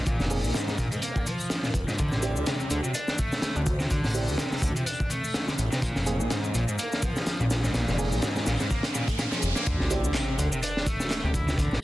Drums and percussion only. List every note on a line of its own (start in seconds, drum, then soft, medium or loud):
0.06 kick loud
0.06 closed hi-hat medium
0.06 shaker soft
0.20 snare soft
0.20 shaker soft
0.30 open hi-hat medium
0.30 shaker medium
0.44 shaker soft
0.54 snare loud
0.54 closed hi-hat medium
0.54 shaker soft
0.68 snare medium
0.68 shaker soft
0.78 kick medium
0.78 closed hi-hat medium
0.78 shaker medium
0.92 closed hi-hat soft
0.92 shaker soft
1.02 closed hi-hat medium
1.02 shaker soft
1.16 kick medium
1.16 shaker soft
1.26 closed hi-hat medium
1.26 shaker medium
1.40 shaker soft
1.50 snare loud
1.50 closed hi-hat medium
1.50 shaker soft
1.64 snare medium
1.64 shaker soft
1.74 kick medium
1.74 closed hi-hat medium
1.74 shaker medium
1.88 snare soft
1.88 shaker soft
1.98 kick loud
1.98 closed hi-hat medium
1.98 shaker soft
2.12 snare soft
2.12 shaker soft
2.22 closed hi-hat medium
2.22 shaker medium
2.36 shaker soft
2.46 snare loud
2.46 closed hi-hat medium
2.46 shaker soft
2.60 shaker soft
2.70 closed hi-hat medium
2.70 shaker medium
2.84 shaker soft
2.94 closed hi-hat medium
2.94 shaker soft
3.08 snare soft
3.08 shaker soft
3.18 kick medium
3.18 closed hi-hat medium
3.18 shaker medium
3.32 snare medium
3.32 shaker soft
3.42 snare loud
3.42 closed hi-hat medium
3.42 shaker soft
3.56 shaker soft
3.66 kick medium
3.66 closed hi-hat medium
3.66 shaker medium
3.80 snare medium
3.80 shaker soft
3.90 kick loud
3.90 closed hi-hat medium
3.90 shaker soft
4.04 snare medium
4.04 shaker soft
4.15 open hi-hat medium
4.15 shaker medium
4.28 shaker soft
4.38 snare loud
4.38 closed hi-hat medium
4.38 shaker soft
4.52 snare medium
4.52 shaker soft
4.62 kick loud
4.62 closed hi-hat medium
4.62 shaker medium
4.76 closed hi-hat soft
4.76 shaker soft
4.86 closed hi-hat medium
4.86 shaker soft
5.00 kick medium
5.00 shaker soft
5.10 closed hi-hat medium
5.10 shaker medium
5.24 shaker soft
5.34 snare loud
5.34 closed hi-hat medium
5.34 shaker soft
5.48 snare medium
5.48 shaker soft
5.58 closed hi-hat medium
5.58 shaker medium
5.72 snare soft
5.72 shaker soft
5.82 kick loud
5.82 closed hi-hat medium
5.82 shaker soft
5.96 snare soft
5.96 shaker soft
6.07 closed hi-hat medium
6.07 shaker medium
6.20 shaker soft
6.30 snare loud
6.30 closed hi-hat medium
6.30 shaker soft
6.44 shaker soft
6.55 closed hi-hat medium
6.55 shaker medium
6.68 shaker soft
6.79 closed hi-hat medium
6.79 shaker soft
6.92 snare soft
6.92 shaker soft
7.03 kick medium
7.03 closed hi-hat medium
7.03 shaker medium
7.16 snare medium
7.16 shaker soft
7.27 snare loud
7.27 closed hi-hat medium
7.27 shaker soft
7.40 shaker soft
7.51 snare medium
7.51 closed hi-hat medium
7.51 shaker medium
7.64 snare medium
7.64 shaker soft
7.74 snare medium
7.74 closed hi-hat medium
7.74 shaker soft
7.88 snare soft
7.88 shaker soft
7.99 open hi-hat medium
7.99 shaker medium
8.12 shaker soft
8.22 snare loud
8.22 closed hi-hat medium
8.22 shaker soft
8.36 snare medium
8.36 shaker soft
8.46 snare loud
8.46 closed hi-hat medium
8.46 shaker medium
8.60 snare soft
8.60 shaker soft
8.71 kick medium
8.71 closed hi-hat medium
8.71 shaker soft
8.83 snare medium
8.83 closed hi-hat medium
8.83 shaker soft
8.95 snare soft
8.95 shaker medium
9.08 kick medium
9.08 closed hi-hat medium
9.08 shaker soft
9.19 snare loud
9.19 closed hi-hat medium
9.19 shaker soft
9.32 snare medium
9.32 shaker soft
9.42 closed hi-hat medium
9.42 shaker medium
9.56 snare soft
9.56 shaker soft
9.66 kick loud
9.66 closed hi-hat medium
9.66 shaker soft
9.80 snare soft
9.90 closed hi-hat medium
9.90 shaker medium
10.04 shaker soft
10.14 snare loud
10.14 clap loud
10.14 closed hi-hat medium
10.14 shaker soft
10.39 closed hi-hat medium
10.39 shaker medium
10.52 shaker soft
10.63 closed hi-hat loud
10.63 shaker soft
10.77 snare soft
10.87 kick medium
10.87 closed hi-hat medium
10.87 shaker medium
11.00 snare medium
11.00 shaker soft
11.11 snare loud
11.11 clap loud
11.11 closed hi-hat medium
11.11 shaker soft
11.34 kick medium
11.34 closed hi-hat medium
11.34 shaker medium
11.48 snare medium
11.48 shaker soft
11.58 kick loud
11.58 closed hi-hat loud
11.58 shaker soft
11.73 snare medium